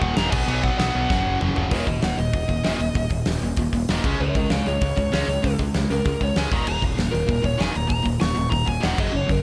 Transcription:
Already playing: D#2 A#2 D#3
0.01 D#1 F#5, kick
0.16 D#1 D#2 A#2 D#3 A#5, snare, crash
0.31 B1 B2 F#3 B3 G#5, kick, crash
0.48 B1 B2 F#3 B3, crash
0.63 F#5, kick
0.78 B1 B2 F#3 B3 F#5, snare, crash
0.94 B1 B2 F#3 B3
1.10 F#1 F#2 C#3 F#3, kick, snare
1.26 F#1
1.41 F#1 F#2 C#3 F#3, mid tom
1.55 F1 F#2 C#3 F#3, floor tom
1.71 D#1 D#2 A#2 D#3 A#4 C#5, kick, open hi-hat
1.86 D#1 D#2 A#2 F#4 D#5, kick, open hi-hat
2.02 D#1 D#2 A#2 D#5 F#5, snare, open hi-hat
2.17 D#1 D#2 A#2 D#5, open hi-hat
2.33 D#1 D#2 A#2, kick, open hi-hat
2.48 D#1 D#2 A#2, kick, open hi-hat
2.63 D#1 D#2 A#2 D#3, snare, open hi-hat
2.79 D#1 D#2 A#2, open hi-hat
2.95 D#1 D#2 A#2, kick, open hi-hat
3.10 D#1 D#2 A#2, kick, open hi-hat
3.26 D#1 D#2 A#2, snare, open hi-hat
3.42 D#1 D#2 A#2, open hi-hat
3.56 D#1 D#2 A#2, kick, open hi-hat
3.73 D#1 D#2 A#2, kick, open hi-hat
3.89 D#1 D#2 A#2 D#3, snare, open hi-hat
4.04 C#2 C#3 G#3 C#4, kick, crash
4.19 C#2 C#3 G#3 A#4 C#5
4.35 C#2 C#3 G#3 A#4 D#5, kick, open hi-hat
4.50 C#2 C#3 G#3 F5 G#5, snare, open hi-hat
4.66 C#2 C#3 G#3 C#5, open hi-hat
4.81 C#2 C#3 G#3, kick, open hi-hat
4.96 C#2 C#3 G#3, kick, open hi-hat
5.12 C#2 C#3 G#3 C#4, snare, open hi-hat
5.27 C#2 C#3 G#3, open hi-hat
5.42 C#2 C#3 G#3, kick, open hi-hat
5.59 C#2 C#3 G#3, kick, open hi-hat
5.74 C#2 C#3 G#3, snare, open hi-hat
5.90 C#2 C#3 G#3 A#4, open hi-hat
6.05 C#2 C#3 G#3, kick, open hi-hat
6.21 C#2 C#3 G#3 C#5, kick, open hi-hat
6.36 C#2 C#3 G#3 C#4 G#5, snare, open hi-hat
6.51 D#1 D#2 A#2 D#3 A#5, kick, open hi-hat
6.65 D#1 D#2 A#2 A#5, crash
6.82 D#1 D#2 A#2, kick, open hi-hat
6.96 D#1 D#2 A#2, snare, open hi-hat
7.12 D#1 D#2 A#2 A#4, open hi-hat
7.28 D#1 D#2 A#2, kick, open hi-hat
7.42 D#1 D#2 A#2 C#5, kick, open hi-hat
7.58 D#1 D#2 A#2 D#3 G#5, snare, open hi-hat
7.72 D#1 D#2 A#2 A#5, open hi-hat
7.87 D#1 D#2 A#2 A#5, kick, open hi-hat
8.03 D#1 D#2 A#2, kick, open hi-hat
8.20 D#1 D#2 A#2 C#6, snare, open hi-hat
8.35 D#1 D#2 A#2, open hi-hat
8.50 D#1 D#2 A#2 A#5, kick, open hi-hat
8.65 D#1 D#2 A#2 G#5, kick, open hi-hat
8.80 D#1 D#2 A#2 D#3 F#5, snare, open hi-hat
8.96 F#1 F#2 C#3 F#3 D#5, kick, crash
9.11 F#1 F#2 C#3
9.16 C#5
9.27 F#1 F#2 C#3, kick, open hi-hat
9.31 A#4

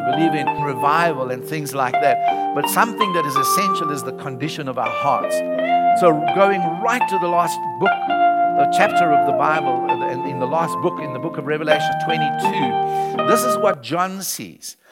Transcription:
0.08 D#2 D#3 G3 D4 G4
0.13 A#4 G5
0.47 A5
0.82 G4
1.56 D#2
1.94 F5
2.27 D#2 D4 G4 G5
2.31 A#4
2.64 G3 A#5
3.00 F2 A4 C6
3.36 G4 D6
3.74 F4
4.44 F2
4.86 D5
5.17 F2 C4
5.21 F4 A4 D#5
5.54 F3
5.58 F5
5.90 A#1 A#2 F4
6.28 G5
6.64 F4
7.01 A5
7.34 A#1
7.86 F5
7.92 G5
8.06 A#1 D4 F4 F5
8.43 F3
8.78 F1 F2 F3 D4 F4 F5
9.16 A4
9.36 D#5
9.53 F4 G5
9.89 A5
10.23 F1 F2 A4
10.61 C5
10.96 D2 D#4
11.68 D#2 D#3 G5
12.07 A#3 G5
12.42 D#2 G3 G4 A5
12.62 G5
13.13 A#1 A#2
13.19 D#5

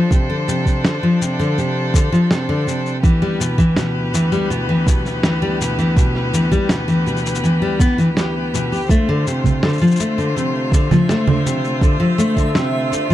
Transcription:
Already playing: F3 D4 A4 C5
0.11 C3, kick, cabasa
0.30 D3
0.48 C3, cabasa
0.66 kick, cabasa
0.85 D3, snare, cabasa
1.03 F3
1.21 C3, cabasa
1.39 D3, cabasa
1.58 C3, cabasa
1.94 D3, kick, cabasa
2.12 F3, cabasa
2.31 C3, snare, cabasa
2.49 D3
2.67 C3, cabasa
2.86 cabasa
3.03 D2 E3 B3 G4 B4, kick, cabasa
3.22 G3
3.40 B2, cabasa
3.58 E3, kick, cabasa
3.77 B2, snare, cabasa
4.14 E3, cabasa
4.32 G3, cabasa
4.50 B2, cabasa
4.69 E3
4.87 B2, kick, cabasa
5.05 snare, cabasa
5.23 E3, snare, cabasa
5.42 G3
5.61 B2, cabasa
5.79 E3, cabasa
5.96 B2, kick, cabasa
6.15 snare
6.34 E3, cabasa
6.51 G3, kick, cabasa
6.69 B2, snare, cabasa
6.88 E3, cabasa
7.06 B2, cabasa
7.17 cabasa
7.26 cabasa
7.35 cabasa
7.44 E3, cabasa
7.62 G3
7.80 B3, kick, cabasa
7.98 E3, cabasa
8.17 G4, snare, cabasa
8.54 B2, cabasa
8.72 G4, cabasa
8.75 cabasa
8.78 cabasa
8.80 cabasa
8.82 cabasa
8.84 cabasa
8.86 cabasa
8.88 D3 A3 F4 C5, kick, cabasa
8.91 E5 E6, cabasa
9.09 D3
9.27 C3, cabasa
9.44 kick, low conga, cabasa
9.63 D3, snare, cabasa
9.68 cabasa
9.73 cabasa
9.78 F3, cabasa
9.82 cabasa
9.87 cabasa
9.91 cabasa
9.96 cabasa
10.00 A3, cabasa
10.18 D3, cabasa
10.36 C3, cabasa
10.72 D3, kick, cabasa
10.91 F3, snare, low conga, cabasa
11.09 A3, snare, cabasa
11.27 D3, low conga
11.46 C3, cabasa
11.64 cabasa
11.81 D3, kick, cabasa
12.00 F3
12.18 A3, cabasa
12.36 D3, kick, cabasa
12.55 C3, snare, cabasa
12.92 D3, cabasa
13.10 F3

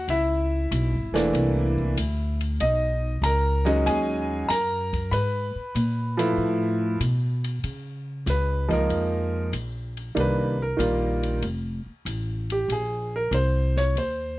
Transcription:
Already playing: F#5
0.08 C#2 E4 E5, ride
0.71 B1, hi-hat pedal, ride
0.92 G#1
1.12 E1 E3 A3 A#3 D4, snare, ride
1.33 C2, ride
1.78 kick
1.97 D2, hi-hat pedal, ride
2.41 ride
2.60 B1 D#4 D#5, ride
3.22 C#2 A#4 A#5, hi-hat pedal, ride
3.65 F#3 G#3 C#4 D#4, ride
3.86 D#2 G#4 G#5, ride
4.49 F#2 A#4 A#5, snare, hi-hat pedal, ride
4.93 kick, ride
5.11 G#2 B4 B5, ride
5.55 muted upright bass stroke
5.75 A#2, hi-hat pedal, ride
6.17 F3 A3 E4 B4, ride
6.37 A2
7.00 B2, hi-hat pedal, ride
7.44 ride
7.63 C#3, ride
8.26 C#2 B4, snare, hi-hat pedal, ride
8.68 F3 G#3 A#3 D#4, kick, ride
8.73 A#4
8.89 F2, ride
9.52 A#1, hi-hat pedal, ride
9.97 ride
10.15 C2 D#3 G3 A#3 D4, ride
10.20 B4
10.62 A#4
10.77 A#1 D#3 G3 A#3 F4, hi-hat pedal, ride
11.23 ride
11.42 F1, ride
11.86 muted upright bass stroke
12.05 A1, hi-hat pedal, ride
12.50 G4, ride
12.68 A#1, ride
12.72 G#4
13.16 A#4
13.31 C2 C5, hi-hat pedal, ride
13.77 C#5, snare
13.95 D#2 C5, ride

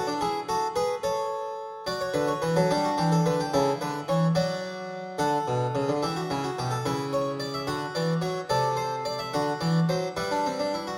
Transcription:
Already playing: A4
0.07 D4
0.21 E4 G#4
0.49 F#4 A4
0.76 G#4 B4
1.03 A4 C#5
1.87 F#4 D5
2.01 C#5
2.14 D3 B4
2.28 C#5
2.42 E3 B4
2.56 F#3 A4
2.71 G3 D4 G4
2.84 F#4
2.98 E3 G4
3.12 A4
3.26 D3 B4
3.40 G4
3.54 C#3 E4 A4
3.81 D3 B4
4.08 E3 C#5
4.35 F#3 F#4 D5
5.18 D3 A4 F#5
5.48 B2
5.75 C#3
5.89 D3
6.02 E3 G4 E5
6.16 F#4
6.30 C#3 E4
6.44 F#4
6.59 B2 G4
6.71 A4
6.86 C#3 E4 B4
7.13 C#5
7.40 D5
7.54 E5
7.67 D3 F#4 F#5
7.95 E3 D5
8.22 F#3 C#5
8.49 C3 A4 D5
8.77 C5
9.05 D5
9.19 E5
9.33 D3 F#4 F#5
9.61 E3 D5
9.89 F#3 C5
10.17 G3 E4 B4
10.31 D4
10.46 C4
10.59 D4
10.74 E4
10.87 F#4

